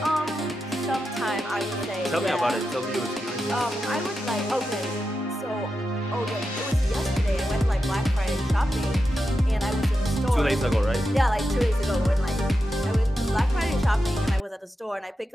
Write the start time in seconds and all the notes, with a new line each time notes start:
Already playing: G#2 G#3 C4 G4 D#5, riser
0.05 F4 C5, kick, snare, closed hi-hat, tambourine
0.16 F4, closed hi-hat
0.27 G4 G5 A#5, snare, open hi-hat, tambourine
0.38 C4 F4, closed hi-hat, tambourine
0.50 C4 F4, kick, snare, closed hi-hat, tambourine
0.61 closed hi-hat
0.72 C4 F4, snare, open hi-hat, tambourine
0.83 F4 G4, closed hi-hat, tambourine
0.94 F4 C5, kick, snare, closed hi-hat, tambourine
1.05 F5 G#5, closed hi-hat
1.16 F4 G4, snare, open hi-hat, tambourine
1.27 C4 F4, closed hi-hat, tambourine
1.39 C4 F4 G#4 C5, kick, snare, closed hi-hat
1.50 F4, closed hi-hat
1.61 C4 F4, snare, open hi-hat, tambourine
1.72 F4 G4 D5, closed hi-hat, tambourine
1.83 F4 C5, kick, snare, closed hi-hat, tambourine
1.94 F4, closed hi-hat
2.05 G4 G#4 F5, snare, open hi-hat, tambourine
2.16 C4 F4, closed hi-hat, tambourine
2.27 C4 F4, kick, snare, closed hi-hat
2.39 closed hi-hat
2.50 C4 F4, snare, open hi-hat, tambourine
2.61 F4 G4, closed hi-hat, tambourine
2.72 F4 C5, kick, snare, closed hi-hat, tambourine
2.83 C5 D#5, closed hi-hat
2.94 F4 G4, snare, open hi-hat, tambourine
3.05 C4 F4, closed hi-hat, tambourine
3.16 C4 D#4 C5 D#5, kick, snare, closed hi-hat
3.27 G#4, snare, closed hi-hat
3.39 C4 G#4, snare, open hi-hat, tambourine
3.50 G4 G#4 F5, snare, closed hi-hat, tambourine
3.61 G#4 C5, kick, snare, closed hi-hat, tambourine
3.72 G#4, snare, closed hi-hat
3.83 G4 C5 G#5, snare, open hi-hat, tambourine
3.94 C4 G#4, snare, closed hi-hat, tambourine
4.05 C4 G#4, kick, snare, closed hi-hat, tambourine
4.16 snare, closed hi-hat
4.28 C4 G#4, snare, open hi-hat, tambourine
4.39 G4 G#4, snare, closed hi-hat, tambourine
4.50 G#4 C5, kick, snare, closed hi-hat, tambourine
4.61 D#5 G5, snare, closed hi-hat
4.72 G4 G#4, snare, open hi-hat, tambourine
4.83 C4 G#4, snare, closed hi-hat, tambourine
4.94 F4
5.83 reverse cymbal
6.28 snare
6.42 snare
6.57 snare
6.72 G3 C4 D#4 C5 D#5, kick, closed hi-hat, tambourine, crash, downlifter
6.83 C2 G4, closed hi-hat
6.94 C2 C4 G4, open hi-hat, tambourine
7.05 C2 G4 D5 F5, closed hi-hat, tambourine
7.16 G4 C5, kick, snare, closed hi-hat, tambourine
7.28 C2 G4, closed hi-hat
7.39 C2 G4 D#5 G5, open hi-hat, tambourine
7.50 G1 C4 G4, closed hi-hat, tambourine
7.61 C4 G4, kick, closed hi-hat, tambourine
7.72 C2, closed hi-hat
7.83 C2 C4 G4, open hi-hat, tambourine
7.94 C2 G4, closed hi-hat, tambourine
8.05 G4 C5, kick, snare, closed hi-hat
8.16 D#5 G5, closed hi-hat
8.27 G1 G4, open hi-hat, tambourine
8.39 C2 C4 G4, closed hi-hat, tambourine
8.50 A#3 C4 D#4 C5, kick, closed hi-hat, tambourine
8.61 C2 C4, closed hi-hat
8.72 C2 C4, open hi-hat, tambourine
8.83 C2 G4 A#4 D5, closed hi-hat, tambourine
8.94 C4 C5, kick, snare, closed hi-hat
9.05 C2 C4, closed hi-hat
9.16 C2 G4 D5 F5, open hi-hat, tambourine
9.28 G1 C4, closed hi-hat, tambourine
9.39 C4, kick, closed hi-hat, tambourine
9.50 C2, closed hi-hat
9.61 C2 C4, open hi-hat, tambourine
9.72 C2 C4 G4, closed hi-hat, tambourine
9.83 C4 C5, kick, snare, closed hi-hat
9.94 C5 D#5, closed hi-hat
10.05 G1 C4 G4, open hi-hat, tambourine
10.17 C2 C4, closed hi-hat, tambourine
10.27 C4 D4 G4 A#4, kick, closed hi-hat, tambourine
10.39 G1 D4, closed hi-hat
10.50 G1 C4 D4, open hi-hat, tambourine
10.61 G1 G4 C5, closed hi-hat, tambourine
10.72 D4 C5, kick, snare, closed hi-hat, tambourine
10.83 G1 D4, closed hi-hat
10.94 G1 G4 A#4 D5, open hi-hat, tambourine
11.05 G2 C4 D4, closed hi-hat, tambourine
11.16 C4 D4, kick, closed hi-hat, tambourine
11.28 G1, closed hi-hat
11.39 G1 C4 D4, open hi-hat, tambourine
11.50 G1 D4 G4, closed hi-hat, tambourine
11.61 D4 C5, kick, snare, closed hi-hat
11.72 A#4 D5, closed hi-hat
11.83 D2 D4 G4, open hi-hat, tambourine
11.94 G1 C4 D4, closed hi-hat, tambourine
12.05 C4 A#4 D5, kick, closed hi-hat, tambourine
12.16 G1 G4, closed hi-hat
12.28 G1 C4 G4, open hi-hat, tambourine
12.39 G1 G4 A#4 D5, closed hi-hat, tambourine
12.50 G4 C5, kick, snare, closed hi-hat, tambourine
12.61 G1 G4, closed hi-hat
12.72 G1 G4 C5, open hi-hat, tambourine
12.83 G2 C4 G4, closed hi-hat, tambourine
12.94 C4 G4, kick, closed hi-hat, tambourine
13.05 G1, closed hi-hat
13.16 G1 A#3 G4, open hi-hat, tambourine
13.28 G1 G4 C5, closed hi-hat, tambourine
13.39 G4, kick, snare, closed hi-hat, tambourine
13.50 A#3 C4 G4, closed hi-hat
13.61 D2 G4 C5, open hi-hat, tambourine
13.72 G1 F4 G4, closed hi-hat, tambourine
13.83 F3 G#3 C4 D#4 G#4 F5, kick, closed hi-hat, ride, tambourine
13.94 G#1 F4, closed hi-hat
14.05 G#1 C4 F4, open hi-hat, ride, tambourine
14.16 G#1 G4 D#5 G5, closed hi-hat, tambourine
14.28 F4 C5, kick, snare, closed hi-hat, ride, tambourine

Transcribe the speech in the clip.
um sometime i would say Tell me about it. Tell me your experiences. um i would like okay so oh yeah it was yesterday i went like black friday shopping and i was at a store Two days ago, right? Yeah, like two days ago when Uh-huh. like I went to Black Friday shopping and I was at the store and I picked